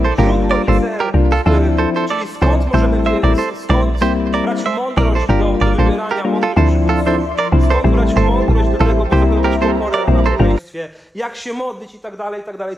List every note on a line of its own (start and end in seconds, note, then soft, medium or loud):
0.00 0.12 A#1 medium
0.04 0.13 A4 medium
0.04 0.13 C5 medium
0.18 0.58 G1 loud
0.18 0.63 G3 medium
0.18 0.63 A#3 medium
0.18 0.64 D4 medium
0.18 0.64 F4 loud
0.18 0.30 G4 medium
0.18 0.29 A#4 medium
0.51 0.62 A#4 medium
0.51 0.61 D5 medium
0.67 0.79 G1 medium
0.67 0.83 G3 medium
0.67 0.83 A#3 medium
0.67 0.83 D4 medium
0.67 0.83 F4 medium
0.67 0.77 A4 medium
0.67 0.77 C5 medium
1.00 1.09 G4 medium
1.00 1.09 A#4 medium
1.14 1.40 C2 medium
1.14 1.32 G3 medium
1.14 1.32 A#3 medium
1.14 1.33 D4 medium
1.14 1.33 F4 medium
1.32 1.41 F4 medium
1.32 1.40 A4 medium
1.46 1.86 D2 loud
1.46 2.05 F3 medium
1.46 2.05 C4 medium
1.46 2.05 D4 medium
1.46 2.05 E4 loud
1.46 1.57 F4 medium
1.46 1.57 A4 medium
1.78 1.89 A4 medium
1.78 1.89 C5 medium
1.96 2.05 A4 medium
1.96 2.04 C5 medium
2.10 2.21 A4 medium
2.10 2.21 D5 medium
2.41 2.67 C2 medium
2.41 2.60 F3 medium
2.41 2.60 C4 medium
2.41 2.60 D4 medium
2.41 2.60 E4 medium
2.41 2.53 A4 medium
2.41 2.53 C5 medium
2.73 3.14 A1 loud
2.73 3.19 G3 loud
2.73 3.19 A3 medium
2.73 3.19 C4 medium
2.73 3.19 E4 loud
2.73 2.85 A4 medium
2.73 2.84 C5 medium
3.06 3.17 C5 medium
3.06 3.16 E5 medium
3.23 3.35 A1 medium
3.23 3.39 G3 medium
3.23 3.39 A3 medium
3.23 3.39 C4 medium
3.23 3.39 E4 medium
3.23 3.33 A#4 medium
3.23 3.32 D5 medium
3.38 3.49 A4 medium
3.38 3.48 C5 medium
3.69 4.03 A#1 loud
3.69 3.88 G3 medium
3.69 3.88 A3 medium
3.69 3.88 C4 medium
3.69 3.88 E4 medium
3.69 3.81 A#4 medium
3.69 3.80 D5 medium
4.01 4.41 C2 loud
4.01 4.60 G3 medium
4.01 4.60 A#3 medium
4.01 4.61 C4 medium
4.01 4.61 E4 loud
4.01 4.13 G4 medium
4.01 4.12 C5 loud
4.34 4.45 A#4 medium
4.34 4.44 D5 medium
4.66 4.76 C5 medium
4.66 4.76 E5 medium
4.97 5.23 A#1 loud
4.97 5.15 G3 medium
4.97 5.15 A#3 medium
4.97 5.16 C4 medium
4.97 5.16 E4 medium
4.97 5.08 A#4 medium
4.97 5.08 D5 medium
5.15 5.24 A4 medium
5.15 5.24 C5 medium
5.29 5.55 G1 loud
5.29 5.74 G3 medium
5.29 5.74 A#3 medium
5.29 5.74 D4 medium
5.29 5.74 F4 loud
5.29 5.40 G4 medium
5.29 5.40 A#4 medium
5.61 5.75 G1 medium
5.61 5.72 A#4 medium
5.61 5.72 D5 medium
5.78 5.90 A1 medium
5.78 5.94 G3 medium
5.78 5.94 A#3 medium
5.78 5.94 D4 medium
5.78 5.94 F4 medium
5.78 5.88 A4 medium
5.78 5.87 C5 medium
6.11 6.20 G4 medium
6.11 6.19 A#4 medium
6.24 6.43 G3 medium
6.24 6.43 A#3 medium
6.24 6.43 D4 medium
6.24 6.43 F4 medium
6.43 6.52 F4 medium
6.43 6.51 A4 medium
6.56 7.34 D2 loud
6.56 7.02 F3 medium
6.56 7.83 F3 medium
6.56 7.02 C4 medium
6.56 7.02 D4 medium
6.56 7.02 E4 loud
6.56 6.68 A4 medium
6.56 6.67 C5 medium
6.56 7.83 D5 medium
6.56 7.83 E5 medium
6.56 7.83 C6 medium
6.89 7.00 F4 medium
6.89 6.99 A4 medium
7.06 7.22 F3 medium
7.06 7.22 C4 medium
7.06 7.22 D4 medium
7.06 7.22 E4 medium
7.06 7.16 A4 medium
7.06 7.15 C5 medium
7.39 7.47 A#4 medium
7.39 7.47 D5 medium
7.52 7.78 C2 loud
7.52 7.71 F3 medium
7.52 7.71 C4 medium
7.52 7.71 D4 medium
7.52 7.71 E4 medium
7.70 7.79 A4 medium
7.70 7.79 C5 medium
7.84 8.10 A1 loud
7.84 8.73 G3 loud
7.84 8.73 A3 medium
7.84 8.73 C4 medium
7.84 8.73 E4 loud
7.84 10.59 G4 medium
7.84 10.37 C5 medium
7.84 10.37 E5 medium
7.84 9.11 A5 medium
8.16 8.42 G1 medium
8.16 8.28 A4 medium
8.16 8.27 C5 medium
8.48 8.74 A1 loud
8.80 9.06 A1 loud
8.80 8.98 G3 medium
8.80 8.98 A3 medium
8.80 8.99 C4 medium
8.80 8.99 E4 medium
8.80 8.91 F4 medium
8.80 8.91 A4 medium
9.12 9.89 C2 loud
9.12 9.57 G3 medium
9.12 9.57 A#3 medium
9.12 9.57 C4 medium
9.12 9.57 E4 loud
9.12 9.23 G4 medium
9.12 9.23 C5 medium
9.12 10.59 A#5 medium
9.44 9.55 G4 medium
9.44 9.55 A#4 medium
9.61 9.77 G3 medium
9.61 9.77 A#3 medium
9.61 9.77 C4 medium
9.61 9.77 E4 medium
9.61 9.71 A4 medium
9.61 9.70 C5 medium
9.94 10.03 A#4 medium
9.94 10.02 D5 medium
10.07 10.33 A#1 medium
10.07 10.26 G3 medium
10.07 10.26 A#3 medium
10.07 10.26 C4 medium
10.07 10.26 E4 medium
10.26 10.35 A4 medium
10.26 10.34 C5 medium
10.39 10.59 G1 loud
10.39 10.59 G3 loud
10.39 10.59 A#3 medium
10.39 10.59 D4 medium
10.39 10.59 F4 loud
10.39 10.59 D5 medium
10.39 10.59 F5 medium